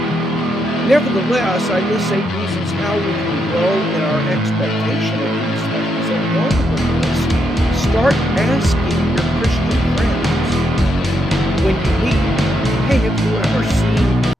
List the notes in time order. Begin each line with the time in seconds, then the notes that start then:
Already playing: E3 G#3 B3 E4
0.09 E2 E3
0.36 B2 G#3
0.64 E3 E4
0.89 G#3 B3
1.17 E3 B3
1.44 G#3 E4
1.71 G#3 B3
1.97 E3 G#3
2.22 F#2
2.49 C#3 E3
2.77 E3 E4
3.04 E3 C#4
3.30 E3 A3
3.56 A3 E4
3.83 E3 C#4
4.10 C#3 A3
4.36 A2
4.62 E3 A3
4.89 E3 E4
5.16 A3 C#4
5.43 E3 C#4
5.70 A3 E4
5.97 A3 C#4
6.23 E3 A3
6.50 E1 E2 E3, kick, open hi-hat
6.76 E1 B2 G#3, open hi-hat
7.03 E1 E3 E4, snare, open hi-hat
7.30 G#3 B3, kick, open hi-hat
7.57 E1 E3 B3, kick, open hi-hat
7.84 E1 G#3 E4, kick, open hi-hat
8.10 E1 G#3 B3, snare, open hi-hat
8.37 A1 E3 G#3, open hi-hat
8.65 E1 E2 E3, kick, open hi-hat
8.91 E1 B2 G#3, open hi-hat
9.17 E1 E3 E4, snare, open hi-hat
9.44 E1 G#3 B3, kick, open hi-hat
9.70 E1 E3 B3, kick, open hi-hat
9.98 G#3 E4, kick, open hi-hat
10.23 E1 G#3 B3, snare, open hi-hat
10.50 E1 E3 G#3, open hi-hat
10.77 F#1 F#2, kick, open hi-hat
11.03 F#1 C#3 E3, open hi-hat
11.30 F#1 E3 E4, snare, open hi-hat
11.58 E3 C#4, kick, open hi-hat
11.82 F#1 E3 A3, kick, open hi-hat
12.10 F#1 A3 E4, kick, open hi-hat
12.36 F#1 E3 C#4, snare, open hi-hat
12.63 B1 C#3 A3, open hi-hat
12.90 A1 A2, kick, open hi-hat
13.17 A1 E3 A3, open hi-hat
13.43 A1 E3 E4, snare, open hi-hat
13.69 A1 A3 C#4, kick, open hi-hat
13.95 B1 B2, kick, snare, open hi-hat
14.23 B3 E4, snare, open hi-hat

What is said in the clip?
Right. Nevertheless, I list eight reasons how we can grow in our expectation of these things. And one of them is start asking your Christian friends when you meet, hey, have you ever seen